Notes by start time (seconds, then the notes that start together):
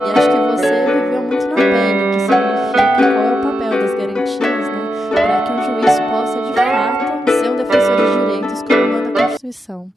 Already playing: A3 D4 F#4 B4 E5
0.14 A3 D4 F#4 A4 B4 D5 F#5
0.58 F#3
0.63 A4 C#5
0.86 D4 F#4 A4 B4
1.31 D4 F#4 B4
1.57 G3 C#4 F#4 G4 B4 C#5 E5
2.28 A3 C#4 F#4 G4 B4 C#5 F#5
2.73 B3 C#4 B4 E5
2.78 G5
2.98 A3 C#4 F#4 G4 B4 C#5
3.02 F#5
3.71 C#4 F#4 G4 B4
4.15 C#4 F#4 B4
4.41 A3 D4 F#4 A4 C#5 E5
5.11 A3 D4 F#4 A4
5.16 D5 F#5
5.58 D4 F#4
5.82 A3 D4 F#4 A4
5.87 D5 F#5
6.54 C#4 F#4 A4 C#5 F#5 A5
7.00 D4 F#4 C#5
7.27 D4 E4 A4 B4
7.70 G3 B4 D5
7.97 D4 E4 A4 B4
8.43 D4 E4 A4
8.69 G3 D4 E4 A4 B4 E5
9.15 A3 D5 F#5